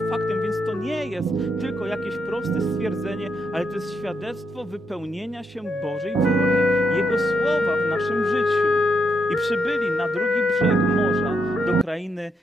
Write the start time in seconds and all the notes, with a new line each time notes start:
Already playing: A1 E3 A3 C#4 G#4 A4
0.73 F#4
1.19 G#1 F#3
1.26 B3 D#4
1.34 G#4 A#4
2.44 G#1 F#3
2.51 B3 D#4
2.58 G#4
5.65 C#5
6.15 G#1 F#3
6.19 B3 C#4 A#4
6.25 B4
7.09 A#4
7.96 G#4
9.34 A#4
10.16 B4
10.61 G#1 F#3
10.65 A#3 C#4
10.69 G#4
11.28 F#4
11.57 A#4
11.72 G#1 F#3
11.76 A#3